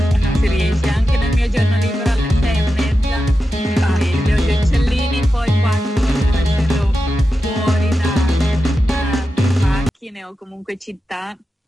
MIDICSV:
0, 0, Header, 1, 4, 480
1, 0, Start_track
1, 0, Key_signature, 4, "minor"
1, 0, Tempo, 487805
1, 348, Time_signature, 4, 2, 24, 8
1, 9731, End_track
2, 0, Start_track
2, 0, Title_t, "Overdriven electric guitar"
2, 0, Program_c, 0, 29
2, 230, Note_on_c, 0, 49, 105
2, 333, Note_off_c, 0, 49, 0
2, 345, Note_on_c, 0, 49, 82
2, 426, Note_off_c, 0, 49, 0
2, 472, Note_on_c, 0, 52, 104
2, 547, Note_off_c, 0, 52, 0
2, 585, Note_on_c, 0, 56, 79
2, 703, Note_off_c, 0, 56, 0
2, 828, Note_on_c, 0, 49, 78
2, 876, Note_off_c, 0, 49, 0
2, 1069, Note_on_c, 0, 61, 82
2, 1179, Note_off_c, 0, 61, 0
2, 1194, Note_on_c, 0, 49, 100
2, 1304, Note_off_c, 0, 49, 0
2, 1549, Note_on_c, 0, 56, 78
2, 2017, Note_off_c, 0, 56, 0
2, 2153, Note_on_c, 0, 49, 106
2, 2263, Note_off_c, 0, 49, 0
2, 2273, Note_on_c, 0, 49, 87
2, 2350, Note_off_c, 0, 49, 0
2, 2394, Note_on_c, 0, 52, 103
2, 2468, Note_off_c, 0, 52, 0
2, 2509, Note_on_c, 0, 56, 80
2, 2625, Note_off_c, 0, 56, 0
2, 2747, Note_on_c, 0, 49, 82
2, 2795, Note_off_c, 0, 49, 0
2, 2990, Note_on_c, 0, 61, 81
2, 3100, Note_off_c, 0, 61, 0
2, 3116, Note_on_c, 0, 49, 99
2, 3225, Note_off_c, 0, 49, 0
2, 3473, Note_on_c, 0, 56, 77
2, 3939, Note_off_c, 0, 56, 0
2, 4071, Note_on_c, 0, 49, 105
2, 4176, Note_off_c, 0, 49, 0
2, 4188, Note_on_c, 0, 49, 86
2, 4267, Note_off_c, 0, 49, 0
2, 4309, Note_on_c, 0, 52, 108
2, 4386, Note_off_c, 0, 52, 0
2, 4427, Note_on_c, 0, 56, 79
2, 4544, Note_off_c, 0, 56, 0
2, 4669, Note_on_c, 0, 49, 85
2, 4716, Note_off_c, 0, 49, 0
2, 4907, Note_on_c, 0, 61, 82
2, 5018, Note_off_c, 0, 61, 0
2, 5030, Note_on_c, 0, 49, 103
2, 5142, Note_off_c, 0, 49, 0
2, 5390, Note_on_c, 0, 56, 77
2, 5857, Note_off_c, 0, 56, 0
2, 5995, Note_on_c, 0, 49, 105
2, 6101, Note_off_c, 0, 49, 0
2, 6113, Note_on_c, 0, 49, 86
2, 6190, Note_off_c, 0, 49, 0
2, 6235, Note_on_c, 0, 52, 102
2, 6309, Note_off_c, 0, 52, 0
2, 6347, Note_on_c, 0, 56, 82
2, 6464, Note_off_c, 0, 56, 0
2, 6593, Note_on_c, 0, 49, 83
2, 6638, Note_off_c, 0, 49, 0
2, 6834, Note_on_c, 0, 61, 82
2, 6942, Note_off_c, 0, 61, 0
2, 6957, Note_on_c, 0, 49, 106
2, 7065, Note_off_c, 0, 49, 0
2, 7317, Note_on_c, 0, 56, 80
2, 7781, Note_off_c, 0, 56, 0
2, 7911, Note_on_c, 0, 49, 102
2, 8016, Note_off_c, 0, 49, 0
2, 8028, Note_on_c, 0, 49, 83
2, 8107, Note_off_c, 0, 49, 0
2, 8150, Note_on_c, 0, 52, 112
2, 8226, Note_off_c, 0, 52, 0
2, 8269, Note_on_c, 0, 56, 84
2, 8385, Note_off_c, 0, 56, 0
2, 8509, Note_on_c, 0, 49, 84
2, 8556, Note_off_c, 0, 49, 0
2, 8749, Note_on_c, 0, 61, 81
2, 8859, Note_off_c, 0, 61, 0
2, 8872, Note_on_c, 0, 49, 103
2, 8983, Note_off_c, 0, 49, 0
2, 9229, Note_on_c, 0, 47, 111
2, 9308, Note_off_c, 0, 47, 0
2, 9468, Note_on_c, 0, 49, 83
2, 9577, Note_off_c, 0, 49, 0
2, 9589, Note_on_c, 0, 49, 78
2, 9695, Note_off_c, 0, 49, 0
2, 9731, End_track
3, 0, Start_track
3, 0, Title_t, "808-style bass"
3, 0, Program_c, 1, 38
3, 0, Note_on_c, 1, 40, 89
3, 280, Note_off_c, 1, 40, 0
3, 348, Note_on_c, 1, 37, 103
3, 1481, Note_off_c, 1, 37, 0
3, 1545, Note_on_c, 1, 42, 91
3, 1839, Note_off_c, 1, 42, 0
3, 2028, Note_on_c, 1, 32, 88
3, 2184, Note_off_c, 1, 32, 0
3, 2266, Note_on_c, 1, 37, 104
3, 3519, Note_off_c, 1, 37, 0
3, 3590, Note_on_c, 1, 40, 46
3, 3684, Note_off_c, 1, 40, 0
3, 3705, Note_on_c, 1, 40, 86
3, 4119, Note_off_c, 1, 40, 0
3, 4189, Note_on_c, 1, 37, 106
3, 5321, Note_off_c, 1, 37, 0
3, 5389, Note_on_c, 1, 42, 98
3, 5681, Note_off_c, 1, 42, 0
3, 5872, Note_on_c, 1, 32, 87
3, 6026, Note_off_c, 1, 32, 0
3, 6114, Note_on_c, 1, 37, 106
3, 7363, Note_off_c, 1, 37, 0
3, 7433, Note_on_c, 1, 40, 47
3, 7526, Note_off_c, 1, 40, 0
3, 7547, Note_on_c, 1, 40, 88
3, 7960, Note_off_c, 1, 40, 0
3, 8028, Note_on_c, 1, 37, 108
3, 9160, Note_off_c, 1, 37, 0
3, 9229, Note_on_c, 1, 42, 98
3, 9521, Note_off_c, 1, 42, 0
3, 9731, End_track
4, 0, Start_track
4, 0, Title_t, "Drums"
4, 107, Note_on_c, 9, 36, 100
4, 109, Note_on_c, 9, 51, 69
4, 206, Note_off_c, 9, 36, 0
4, 207, Note_off_c, 9, 51, 0
4, 231, Note_on_c, 9, 51, 45
4, 329, Note_off_c, 9, 51, 0
4, 346, Note_on_c, 9, 51, 86
4, 347, Note_on_c, 9, 36, 117
4, 347, Note_on_c, 9, 63, 99
4, 444, Note_off_c, 9, 51, 0
4, 445, Note_off_c, 9, 36, 0
4, 446, Note_off_c, 9, 63, 0
4, 469, Note_on_c, 9, 38, 43
4, 568, Note_off_c, 9, 38, 0
4, 588, Note_on_c, 9, 51, 70
4, 593, Note_on_c, 9, 64, 95
4, 686, Note_off_c, 9, 51, 0
4, 691, Note_off_c, 9, 64, 0
4, 710, Note_on_c, 9, 38, 49
4, 710, Note_on_c, 9, 64, 90
4, 808, Note_off_c, 9, 38, 0
4, 808, Note_off_c, 9, 64, 0
4, 825, Note_on_c, 9, 38, 112
4, 825, Note_on_c, 9, 51, 86
4, 923, Note_off_c, 9, 38, 0
4, 923, Note_off_c, 9, 51, 0
4, 950, Note_on_c, 9, 36, 99
4, 957, Note_on_c, 9, 63, 62
4, 1048, Note_off_c, 9, 36, 0
4, 1055, Note_off_c, 9, 63, 0
4, 1066, Note_on_c, 9, 51, 66
4, 1067, Note_on_c, 9, 36, 93
4, 1165, Note_off_c, 9, 36, 0
4, 1165, Note_off_c, 9, 51, 0
4, 1306, Note_on_c, 9, 51, 89
4, 1307, Note_on_c, 9, 36, 111
4, 1404, Note_off_c, 9, 51, 0
4, 1405, Note_off_c, 9, 36, 0
4, 1547, Note_on_c, 9, 51, 74
4, 1549, Note_on_c, 9, 63, 93
4, 1645, Note_off_c, 9, 51, 0
4, 1647, Note_off_c, 9, 63, 0
4, 1787, Note_on_c, 9, 51, 90
4, 1885, Note_off_c, 9, 51, 0
4, 1908, Note_on_c, 9, 38, 43
4, 2007, Note_off_c, 9, 38, 0
4, 2025, Note_on_c, 9, 38, 116
4, 2025, Note_on_c, 9, 46, 79
4, 2123, Note_off_c, 9, 38, 0
4, 2123, Note_off_c, 9, 46, 0
4, 2264, Note_on_c, 9, 51, 91
4, 2267, Note_on_c, 9, 36, 111
4, 2272, Note_on_c, 9, 63, 99
4, 2363, Note_off_c, 9, 51, 0
4, 2365, Note_off_c, 9, 36, 0
4, 2370, Note_off_c, 9, 63, 0
4, 2387, Note_on_c, 9, 38, 55
4, 2486, Note_off_c, 9, 38, 0
4, 2505, Note_on_c, 9, 51, 70
4, 2517, Note_on_c, 9, 64, 86
4, 2604, Note_off_c, 9, 51, 0
4, 2615, Note_off_c, 9, 64, 0
4, 2629, Note_on_c, 9, 38, 59
4, 2639, Note_on_c, 9, 64, 78
4, 2728, Note_off_c, 9, 38, 0
4, 2737, Note_off_c, 9, 64, 0
4, 2744, Note_on_c, 9, 38, 110
4, 2744, Note_on_c, 9, 51, 83
4, 2843, Note_off_c, 9, 38, 0
4, 2843, Note_off_c, 9, 51, 0
4, 2869, Note_on_c, 9, 36, 101
4, 2869, Note_on_c, 9, 63, 64
4, 2967, Note_off_c, 9, 36, 0
4, 2967, Note_off_c, 9, 63, 0
4, 2984, Note_on_c, 9, 51, 68
4, 3082, Note_off_c, 9, 51, 0
4, 3222, Note_on_c, 9, 51, 94
4, 3226, Note_on_c, 9, 36, 113
4, 3320, Note_off_c, 9, 51, 0
4, 3324, Note_off_c, 9, 36, 0
4, 3347, Note_on_c, 9, 38, 41
4, 3446, Note_off_c, 9, 38, 0
4, 3464, Note_on_c, 9, 51, 73
4, 3466, Note_on_c, 9, 63, 102
4, 3562, Note_off_c, 9, 51, 0
4, 3565, Note_off_c, 9, 63, 0
4, 3590, Note_on_c, 9, 38, 45
4, 3689, Note_off_c, 9, 38, 0
4, 3705, Note_on_c, 9, 38, 127
4, 3705, Note_on_c, 9, 51, 94
4, 3804, Note_off_c, 9, 38, 0
4, 3804, Note_off_c, 9, 51, 0
4, 3830, Note_on_c, 9, 38, 45
4, 3929, Note_off_c, 9, 38, 0
4, 3948, Note_on_c, 9, 38, 102
4, 3948, Note_on_c, 9, 51, 79
4, 4046, Note_off_c, 9, 38, 0
4, 4046, Note_off_c, 9, 51, 0
4, 4072, Note_on_c, 9, 38, 43
4, 4171, Note_off_c, 9, 38, 0
4, 4189, Note_on_c, 9, 36, 89
4, 4190, Note_on_c, 9, 51, 65
4, 4192, Note_on_c, 9, 63, 83
4, 4287, Note_off_c, 9, 36, 0
4, 4289, Note_off_c, 9, 51, 0
4, 4290, Note_off_c, 9, 63, 0
4, 4313, Note_on_c, 9, 38, 108
4, 4313, Note_on_c, 9, 51, 82
4, 4411, Note_off_c, 9, 38, 0
4, 4411, Note_off_c, 9, 51, 0
4, 4427, Note_on_c, 9, 64, 86
4, 4429, Note_on_c, 9, 38, 44
4, 4525, Note_off_c, 9, 64, 0
4, 4527, Note_off_c, 9, 38, 0
4, 4552, Note_on_c, 9, 36, 90
4, 4552, Note_on_c, 9, 64, 94
4, 4553, Note_on_c, 9, 51, 59
4, 4650, Note_off_c, 9, 36, 0
4, 4651, Note_off_c, 9, 51, 0
4, 4651, Note_off_c, 9, 64, 0
4, 4667, Note_on_c, 9, 51, 74
4, 4669, Note_on_c, 9, 36, 104
4, 4765, Note_off_c, 9, 51, 0
4, 4767, Note_off_c, 9, 36, 0
4, 4792, Note_on_c, 9, 63, 64
4, 4793, Note_on_c, 9, 38, 50
4, 4890, Note_off_c, 9, 63, 0
4, 4891, Note_off_c, 9, 38, 0
4, 4908, Note_on_c, 9, 51, 58
4, 5006, Note_off_c, 9, 51, 0
4, 5149, Note_on_c, 9, 51, 89
4, 5150, Note_on_c, 9, 36, 113
4, 5248, Note_off_c, 9, 36, 0
4, 5248, Note_off_c, 9, 51, 0
4, 5391, Note_on_c, 9, 51, 67
4, 5393, Note_on_c, 9, 63, 92
4, 5489, Note_off_c, 9, 51, 0
4, 5491, Note_off_c, 9, 63, 0
4, 5632, Note_on_c, 9, 51, 98
4, 5731, Note_off_c, 9, 51, 0
4, 5755, Note_on_c, 9, 38, 45
4, 5854, Note_off_c, 9, 38, 0
4, 5872, Note_on_c, 9, 38, 90
4, 5872, Note_on_c, 9, 51, 65
4, 5933, Note_off_c, 9, 38, 0
4, 5933, Note_off_c, 9, 51, 0
4, 5933, Note_on_c, 9, 38, 87
4, 5933, Note_on_c, 9, 51, 67
4, 5998, Note_off_c, 9, 38, 0
4, 5998, Note_off_c, 9, 51, 0
4, 5998, Note_on_c, 9, 38, 86
4, 5998, Note_on_c, 9, 51, 67
4, 6056, Note_off_c, 9, 38, 0
4, 6056, Note_off_c, 9, 51, 0
4, 6056, Note_on_c, 9, 38, 94
4, 6056, Note_on_c, 9, 51, 68
4, 6110, Note_on_c, 9, 63, 77
4, 6113, Note_on_c, 9, 36, 113
4, 6117, Note_off_c, 9, 51, 0
4, 6117, Note_on_c, 9, 51, 92
4, 6154, Note_off_c, 9, 38, 0
4, 6208, Note_off_c, 9, 63, 0
4, 6212, Note_off_c, 9, 36, 0
4, 6215, Note_off_c, 9, 51, 0
4, 6241, Note_on_c, 9, 38, 57
4, 6339, Note_off_c, 9, 38, 0
4, 6356, Note_on_c, 9, 64, 86
4, 6357, Note_on_c, 9, 51, 75
4, 6454, Note_off_c, 9, 64, 0
4, 6455, Note_off_c, 9, 51, 0
4, 6468, Note_on_c, 9, 64, 92
4, 6480, Note_on_c, 9, 38, 56
4, 6567, Note_off_c, 9, 64, 0
4, 6578, Note_off_c, 9, 38, 0
4, 6595, Note_on_c, 9, 38, 120
4, 6595, Note_on_c, 9, 51, 86
4, 6693, Note_off_c, 9, 38, 0
4, 6693, Note_off_c, 9, 51, 0
4, 6716, Note_on_c, 9, 36, 102
4, 6716, Note_on_c, 9, 63, 60
4, 6814, Note_off_c, 9, 36, 0
4, 6815, Note_off_c, 9, 63, 0
4, 6835, Note_on_c, 9, 51, 65
4, 6933, Note_off_c, 9, 51, 0
4, 7073, Note_on_c, 9, 36, 114
4, 7077, Note_on_c, 9, 51, 86
4, 7172, Note_off_c, 9, 36, 0
4, 7175, Note_off_c, 9, 51, 0
4, 7199, Note_on_c, 9, 38, 39
4, 7297, Note_off_c, 9, 38, 0
4, 7314, Note_on_c, 9, 51, 75
4, 7315, Note_on_c, 9, 63, 89
4, 7412, Note_off_c, 9, 51, 0
4, 7414, Note_off_c, 9, 63, 0
4, 7438, Note_on_c, 9, 38, 44
4, 7536, Note_off_c, 9, 38, 0
4, 7554, Note_on_c, 9, 38, 127
4, 7554, Note_on_c, 9, 51, 94
4, 7653, Note_off_c, 9, 38, 0
4, 7653, Note_off_c, 9, 51, 0
4, 7678, Note_on_c, 9, 38, 44
4, 7776, Note_off_c, 9, 38, 0
4, 7792, Note_on_c, 9, 38, 104
4, 7792, Note_on_c, 9, 51, 81
4, 7890, Note_off_c, 9, 38, 0
4, 7890, Note_off_c, 9, 51, 0
4, 7918, Note_on_c, 9, 38, 103
4, 7918, Note_on_c, 9, 51, 81
4, 8017, Note_off_c, 9, 38, 0
4, 8017, Note_off_c, 9, 51, 0
4, 8031, Note_on_c, 9, 63, 85
4, 8034, Note_on_c, 9, 38, 111
4, 8034, Note_on_c, 9, 51, 83
4, 8130, Note_off_c, 9, 63, 0
4, 8132, Note_off_c, 9, 38, 0
4, 8132, Note_off_c, 9, 51, 0
4, 8157, Note_on_c, 9, 38, 110
4, 8157, Note_on_c, 9, 51, 84
4, 8255, Note_off_c, 9, 38, 0
4, 8255, Note_off_c, 9, 51, 0
4, 8267, Note_on_c, 9, 64, 79
4, 8270, Note_on_c, 9, 38, 103
4, 8270, Note_on_c, 9, 51, 81
4, 8365, Note_off_c, 9, 64, 0
4, 8368, Note_off_c, 9, 38, 0
4, 8368, Note_off_c, 9, 51, 0
4, 8393, Note_on_c, 9, 38, 51
4, 8398, Note_on_c, 9, 64, 85
4, 8492, Note_off_c, 9, 38, 0
4, 8496, Note_off_c, 9, 64, 0
4, 8512, Note_on_c, 9, 38, 108
4, 8512, Note_on_c, 9, 51, 80
4, 8610, Note_off_c, 9, 38, 0
4, 8610, Note_off_c, 9, 51, 0
4, 8627, Note_on_c, 9, 63, 63
4, 8633, Note_on_c, 9, 36, 97
4, 8726, Note_off_c, 9, 63, 0
4, 8731, Note_off_c, 9, 36, 0
4, 8749, Note_on_c, 9, 38, 106
4, 8749, Note_on_c, 9, 51, 75
4, 8847, Note_off_c, 9, 38, 0
4, 8847, Note_off_c, 9, 51, 0
4, 8987, Note_on_c, 9, 38, 109
4, 8987, Note_on_c, 9, 51, 81
4, 9086, Note_off_c, 9, 38, 0
4, 9086, Note_off_c, 9, 51, 0
4, 9229, Note_on_c, 9, 38, 95
4, 9229, Note_on_c, 9, 51, 70
4, 9233, Note_on_c, 9, 63, 86
4, 9291, Note_off_c, 9, 38, 0
4, 9291, Note_off_c, 9, 51, 0
4, 9291, Note_on_c, 9, 38, 88
4, 9291, Note_on_c, 9, 51, 71
4, 9331, Note_off_c, 9, 63, 0
4, 9352, Note_off_c, 9, 38, 0
4, 9352, Note_off_c, 9, 51, 0
4, 9352, Note_on_c, 9, 38, 91
4, 9352, Note_on_c, 9, 51, 70
4, 9410, Note_off_c, 9, 38, 0
4, 9410, Note_off_c, 9, 51, 0
4, 9410, Note_on_c, 9, 38, 91
4, 9410, Note_on_c, 9, 51, 73
4, 9468, Note_on_c, 9, 36, 105
4, 9470, Note_off_c, 9, 51, 0
4, 9470, Note_on_c, 9, 51, 85
4, 9508, Note_off_c, 9, 38, 0
4, 9567, Note_off_c, 9, 36, 0
4, 9569, Note_off_c, 9, 51, 0
4, 9593, Note_on_c, 9, 38, 35
4, 9691, Note_off_c, 9, 38, 0
4, 9731, End_track
0, 0, End_of_file